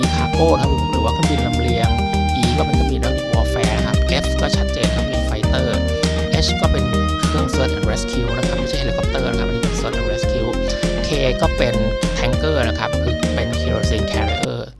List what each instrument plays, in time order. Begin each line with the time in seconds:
Already playing: fm electric piano D#3 G3 A#3 D#4 A#4
0.03 analog synth bass D#2, lead electric guitar G5, muted clean electric guitar stroke, snare, closed hi-hat, tambourine
0.18 clean electric guitar A#3, closed hi-hat
0.33 analog synth bass D#2, fm electric piano G3 A#3 D4 D#4 A#4, clean electric guitar A#3, lead electric guitar G#5, open hi-hat
0.49 closed hi-hat
0.63 analog synth bass D#2, fm electric piano D#3 G3 A#3 D4 D#4 A#4, clean electric guitar D#4, lead electric guitar A#5, kick, closed hi-hat
0.78 muted clean electric guitar stroke, closed hi-hat
0.93 analog synth bass D#2, clean electric guitar C4, closed hi-hat
1.08 closed hi-hat
1.23 analog synth bass D#2, lead electric guitar F5, snare, closed hi-hat, tambourine
1.38 clean electric guitar A#3, closed hi-hat
1.53 analog synth bass D#2, muted clean electric guitar stroke, closed hi-hat
1.68 clean electric guitar F3, closed hi-hat
1.83 analog synth bass D#2, lead electric guitar G5, muted clean electric guitar stroke, kick, closed hi-hat
1.98 clean electric guitar G3, closed hi-hat
2.13 analog synth bass D#2, clean electric guitar G3, closed hi-hat
2.29 closed hi-hat
2.43 analog synth bass D#2, lead electric guitar G5, muted clean electric guitar stroke, snare, closed hi-hat, tambourine
2.58 clean electric guitar A#3, closed hi-hat
2.73 analog synth bass C2, fm electric piano C3 C4 D#4 G4, clean electric guitar A#3, kick, open hi-hat
2.89 closed hi-hat
3.03 clean electric guitar C4, lead electric guitar D5, closed hi-hat
3.18 muted clean electric guitar stroke, closed hi-hat
3.33 analog synth bass C2, clean electric guitar A#3, kick, closed hi-hat
3.48 closed hi-hat
3.63 analog synth bass C2, lead electric guitar D#5, snare, closed hi-hat, tambourine
3.79 clean electric guitar G3, closed hi-hat
3.94 analog synth bass C2, lead electric guitar D#5, muted clean electric guitar stroke, kick, closed hi-hat
4.09 clean electric guitar F3, closed hi-hat
4.24 analog synth bass C2, lead electric guitar D#5, muted clean electric guitar stroke, closed hi-hat
4.39 clean electric guitar G3, closed hi-hat
4.53 analog synth bass C2, clean electric guitar G3, lead electric guitar D5, kick, closed hi-hat
4.69 closed hi-hat
4.83 analog synth bass C2, lead electric guitar D#5, muted clean electric guitar stroke, snare, closed hi-hat, tambourine
4.98 clean electric guitar A#3, closed hi-hat
5.13 analog synth bass C2, clean electric guitar A#3, fm electric piano C4 D#4 G4, open hi-hat
5.29 closed hi-hat
5.43 analog synth bass D#2, fm electric piano D#3 G3 A#3 D#4 A#4, clean electric guitar D#4, lead electric guitar D5, kick, closed hi-hat
5.58 muted clean electric guitar stroke, closed hi-hat
5.73 analog synth bass D#2, clean electric guitar C4, lead electric guitar D5, closed hi-hat
5.88 closed hi-hat
6.03 analog synth bass D#2, lead electric guitar D#5, snare, closed hi-hat, tambourine
6.18 clean electric guitar A#3, closed hi-hat
6.33 analog synth bass D#2, muted clean electric guitar stroke, kick, closed hi-hat
6.48 clean electric guitar F3, lead electric guitar F5, closed hi-hat
6.63 analog synth bass D#2, lead electric guitar D#5, muted clean electric guitar stroke, kick, closed hi-hat
6.78 clean electric guitar G3, closed hi-hat
6.93 analog synth bass D#2, clean electric guitar G3, closed hi-hat
7.09 closed hi-hat
7.23 analog synth bass D#2, muted clean electric guitar stroke, snare, closed hi-hat, tambourine
7.38 clean electric guitar C4, closed hi-hat
7.53 analog synth bass D#2, fm electric piano G3 A#3 D4 D#4 A#4, clean electric guitar A#3, lead electric guitar A#4, closed hi-hat
7.68 closed hi-hat
7.83 analog synth bass F#1, clean electric guitar F#3, fm electric piano A#3 F4 F#4 C#5, kick, closed hi-hat
7.98 muted clean electric guitar stroke
8.13 analog synth bass F#1, clean electric guitar C4, closed hi-hat
8.29 lead electric guitar C5
8.43 analog synth bass F#1, fm electric piano A#3 C#4 F4 F#4, snare, closed hi-hat
8.58 clean electric guitar A#3
8.73 analog synth bass F#1, lead electric guitar C#5, muted clean electric guitar stroke, closed hi-hat
8.88 clean electric guitar F3
9.03 analog synth bass F#1, lead electric guitar A#4, muted clean electric guitar stroke, kick, closed hi-hat
9.18 clean electric guitar F#3, closed hi-hat
9.33 analog synth bass F#1, clean electric guitar F#3, fm electric piano A#3 F4 F#4 C#5, closed hi-hat
9.63 analog synth bass F#1, muted clean electric guitar stroke, snare, closed hi-hat
9.69 lead electric guitar G#4
9.78 clean electric guitar A#3
9.93 analog synth bass F#1, clean electric guitar A#3, lead electric guitar C5, closed hi-hat
10.23 analog synth bass F1, fm electric piano G#3 D#4 F4 C5, clean electric guitar F4, kick, closed hi-hat
10.39 muted clean electric guitar stroke
10.53 analog synth bass F1, clean electric guitar C4, closed hi-hat
10.68 lead electric guitar D5
10.82 analog synth bass F1, fm electric piano G#3 D#4 F4 C5, snare, closed hi-hat
10.98 clean electric guitar A#3
11.13 analog synth bass F1, lead electric guitar D#5, muted clean electric guitar stroke, closed hi-hat
11.28 clean electric guitar G3
11.43 analog synth bass F1, lead electric guitar C5, muted clean electric guitar stroke, kick, closed hi-hat
11.58 clean electric guitar G#3, closed hi-hat
11.73 analog synth bass F1, fm electric piano G#3 D#4 F4 C5, clean electric guitar G#3, closed hi-hat
12.03 analog synth bass F1, muted clean electric guitar stroke, snare, closed hi-hat
12.18 clean electric guitar A#3
12.32 analog synth bass D#2, fm electric piano D#3 A#3 D#4 G4 D5, clean electric guitar A#3, lead electric guitar D5, kick, closed hi-hat
12.63 clean electric guitar D#4, closed hi-hat
12.78 muted clean electric guitar stroke
12.93 analog synth bass D#2, clean electric guitar C4, closed hi-hat
13.08 lead electric guitar D#5
13.23 analog synth bass D#2, fm electric piano A#3 D#4 G4 C5, snare, closed hi-hat
13.38 clean electric guitar A#3
13.53 analog synth bass D#2, lead electric guitar D#5, muted clean electric guitar stroke, closed hi-hat
13.69 clean electric guitar F3
13.83 analog synth bass D#2, muted clean electric guitar stroke, kick, closed hi-hat
13.98 clean electric guitar G3, closed hi-hat
14.13 analog synth bass D#2, clean electric guitar G3, fm electric piano A#3 D#4 G4 D5, closed hi-hat
14.21 lead electric guitar G5
14.28 lead electric guitar F5